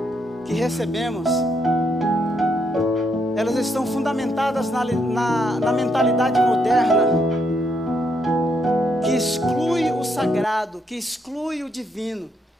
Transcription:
0.00 0.45 B2 medium
0.00 0.51 F#3 soft
0.00 0.45 D#4 medium
0.00 0.45 F#4 medium
0.00 0.47 G#4 medium
0.00 0.51 D#5 medium
0.00 0.51 G#5 medium
0.00 0.51 B5 medium
0.49 2.72 E2 medium
0.87 1.64 E3 soft
1.26 2.72 B3 soft
1.26 1.62 E5 medium
1.64 2.39 E3 soft
1.64 2.03 F#5 medium
2.01 2.74 G#3 soft
2.01 2.40 G#5 medium
2.39 2.75 E3 soft
2.39 2.77 F#5 medium
2.74 4.90 A2 medium
2.74 4.18 E4 soft
2.74 4.18 A4 medium
2.74 4.17 C#5 medium
3.13 3.84 A3 soft
3.50 4.19 C#4 medium
3.86 4.55 A3 soft
4.20 4.91 C#4 soft
4.57 4.92 A3 medium
4.91 7.07 B2 medium
5.28 6.70 D#3 medium
5.62 6.35 F#4 medium
5.62 6.01 D#5 medium
5.99 7.08 B3 medium
5.99 6.38 E5 medium
6.35 7.09 F#4 medium
6.35 6.69 F#5 medium
6.70 7.10 D#4 medium
6.70 6.92 F#5 medium
6.90 8.60 E5 loud
6.94 8.62 G#4 medium
6.94 8.25 B4 medium
7.11 9.39 E2 medium
7.49 8.25 E3 soft
7.86 9.39 B3 medium
8.24 9.02 E3 soft
8.24 8.63 B4 soft
8.24 8.65 G#5 medium
8.63 9.41 G#3 soft
8.63 9.03 B4 medium
8.63 9.05 F#5 medium
9.03 9.42 E3 soft
9.03 9.42 G#4 soft
9.03 9.44 E5 medium
9.42 10.45 B2 soft
9.42 9.81 B4 soft
9.42 9.80 F#5 medium
9.82 10.19 A#4 soft
9.82 10.22 F#5 medium
10.19 10.45 D#3 soft
10.19 10.45 F#3 soft
10.19 10.45 B3 soft
10.19 10.45 F#4 soft
10.19 10.45 D#5 medium

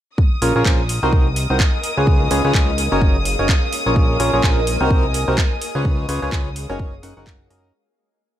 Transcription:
0.18 2.23 A#4 medium
0.18 7.75 D#6 medium
0.18 kick loud
0.32 2.23 D#5 medium
0.42 0.53 A#1 loud
0.42 0.54 C#4 loud
0.42 0.54 F4 medium
0.42 0.54 G#4 medium
0.42 0.54 A#4 medium
0.42 0.54 C#5 loud
0.42 open hi-hat loud
0.56 0.63 A#1 loud
0.56 0.64 C#4 loud
0.56 0.64 F4 medium
0.56 0.64 G#4 medium
0.56 0.64 A#4 medium
0.56 0.64 C#5 loud
0.62 1.00 A#1 medium
0.62 2.23 G#5 medium
0.62 kick loud
0.66 clap loud
0.89 open hi-hat loud
1.03 1.47 C2 loud
1.03 1.28 C4 loud
1.03 1.28 D#4 medium
1.03 1.28 F#4 medium
1.03 1.28 A#4 medium
1.03 1.28 C5 loud
1.13 kick loud
1.36 open hi-hat loud
1.50 1.62 C2 loud
1.50 1.64 C4 medium
1.50 1.64 D#4 medium
1.50 1.64 F#4 medium
1.50 1.64 A#4 medium
1.50 1.64 C5 medium
1.60 kick loud
1.60 clap loud
1.84 3.25 G#4 medium
1.84 open hi-hat loud
1.97 2.29 C#2 loud
1.97 2.28 C#4 medium
1.97 2.29 F4 medium
1.97 2.28 G#4 medium
1.97 2.29 B4 medium
1.97 2.28 C#5 medium
2.07 kick loud
2.31 2.42 C#2 loud
2.31 2.43 C#4 loud
2.31 2.43 F4 medium
2.31 2.43 G#4 medium
2.31 2.43 B4 medium
2.31 2.43 C#5 loud
2.31 open hi-hat loud
2.45 2.52 C#2 loud
2.45 2.53 C#4 loud
2.45 2.53 F4 medium
2.45 2.53 G#4 medium
2.45 2.53 B4 medium
2.45 2.53 C#5 loud
2.54 2.89 C#2 loud
2.54 kick loud
2.54 clap loud
2.78 6.01 A#4 medium
2.78 open hi-hat loud
2.92 3.36 F#1 loud
2.92 3.17 C#4 loud
2.92 3.17 D#4 medium
2.92 3.17 F#4 medium
2.92 3.17 A#4 medium
2.92 3.17 C#5 loud
3.02 kick loud
3.21 6.01 D#5 medium
3.25 open hi-hat loud
3.32 6.01 G#5 medium
3.39 3.51 F#1 medium
3.39 3.53 C#4 medium
3.39 3.53 D#4 medium
3.39 3.53 F#4 medium
3.39 3.53 A#4 medium
3.39 3.53 C#5 medium
3.49 kick loud
3.49 clap loud
3.73 open hi-hat loud
3.86 4.18 A#1 loud
3.86 4.17 C#4 medium
3.86 4.17 F4 medium
3.86 4.17 G#4 medium
3.86 4.17 A#4 medium
3.86 4.17 C#5 medium
3.96 kick loud
4.20 4.31 A#1 loud
4.20 4.31 C#4 loud
4.20 4.31 F4 medium
4.20 4.31 G#4 medium
4.20 4.31 A#4 medium
4.20 4.31 C#5 loud
4.20 open hi-hat loud
4.33 4.41 A#1 loud
4.33 4.42 C#4 loud
4.33 4.42 F4 medium
4.33 4.42 G#4 medium
4.33 4.42 A#4 medium
4.33 4.42 C#5 loud
4.43 4.78 A#1 loud
4.43 kick loud
4.43 clap loud
4.67 open hi-hat loud
4.81 5.25 C2 loud
4.81 5.05 C4 loud
4.81 5.05 D#4 medium
4.81 5.05 F#4 medium
4.81 5.05 A#4 medium
4.81 5.05 C5 loud
4.91 kick loud
5.14 open hi-hat loud
5.28 5.40 C2 loud
5.28 5.42 C4 medium
5.28 5.42 D#4 medium
5.28 5.42 F#4 medium
5.28 5.42 A#4 medium
5.28 5.42 C5 medium
5.38 kick loud
5.38 clap loud
5.61 7.03 G#4 medium
5.61 open hi-hat loud
5.75 6.07 C#2 loud
5.75 6.06 C#4 medium
5.75 6.06 F4 medium
5.75 6.06 G#4 medium
5.75 6.06 B4 medium
5.75 6.06 C#5 medium
5.85 kick loud
6.09 6.20 C#2 loud
6.09 6.20 C#4 loud
6.09 6.20 F4 medium
6.09 6.20 G#4 medium
6.09 6.20 B4 medium
6.09 6.20 C#5 loud
6.09 open hi-hat loud
6.22 6.30 C#2 loud
6.22 6.31 C#4 loud
6.22 6.31 F4 medium
6.22 6.31 G#4 medium
6.22 6.31 B4 medium
6.22 6.31 C#5 loud
6.32 6.67 C#2 medium
6.32 6.49 F4 medium
6.32 kick loud
6.32 clap loud
6.56 open hi-hat loud
6.70 7.01 F#1 loud
6.70 6.94 C#4 loud
6.70 6.94 D#4 medium
6.70 6.94 F#4 medium
6.70 6.94 A#4 medium
6.70 6.94 C#5 loud
6.80 kick loud
7.03 7.14 F#1 loud
7.03 7.13 C#4 medium
7.03 7.14 D#4 medium
7.03 7.14 F#4 medium
7.03 7.14 A#4 medium
7.03 7.14 F#5 medium
7.03 open hi-hat loud
7.17 7.48 F#1 loud
7.17 7.48 C#4 medium
7.17 7.48 D#4 medium
7.17 7.48 F#4 medium
7.17 7.48 A#4 medium
7.17 7.48 F#5 medium
7.27 kick loud
7.27 clap loud
7.50 7.72 F#1 loud
7.50 7.73 C#4 medium
7.50 7.73 D#4 medium
7.50 7.73 F#4 medium
7.50 7.73 A#4 medium
7.50 7.73 D#5 medium
7.50 open hi-hat loud

